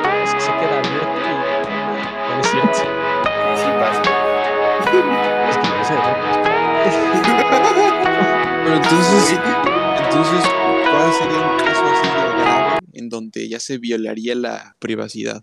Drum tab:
HH |xxxxxxxx|xxxxxxxx|xxxxxxxx|xxxxxxxx|
TB |--------|--x---x-|--x---x-|--x---x-|
SD |--o---o-|--o---o-|--o---o-|--o---o-|
BD |----oo-o|o---o---|----oo-o|o---o---|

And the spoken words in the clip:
Ya es que se queda abierto y no mames. No, no es cierto. Sí, sí pasa, eh. Es que lo decía de broma, espérate. Pero entonces, Soy. entonces, ¿cuál sería un caso así ya grave en donde ya se violaría la privacidad?